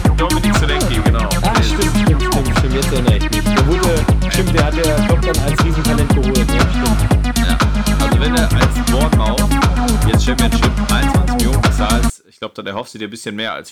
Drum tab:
HH |xxoxxxoxxxoxxxox|xxoxxxoxxxoxxxoo|xxoxxxoxxxoxxxox|xxoxxxoxxxoxxxoo|
SH |x-xxx-xxx-xxx-xx|x-xxx-xxx-xxx-xx|x-xxx-xxx-xxx-xx|x-xxx-xxx-xxx-xx|
CP |----x-------x---|----x-------x---|----x-------x---|----x-------x---|
BD |o---o---o---o---|o---o---o---o---|o---o---o---o---|o---o---o---o---|

HH |xxoxxxoxxxoxxxox|xxoxxxoxxxoxxxoo|
SH |x-xxx-xxx-xxx-xx|x-xxx-xxx-xxx-xx|
CP |----x-------x---|----x-------x---|
BD |o---o---o---o---|o---o---o---o---|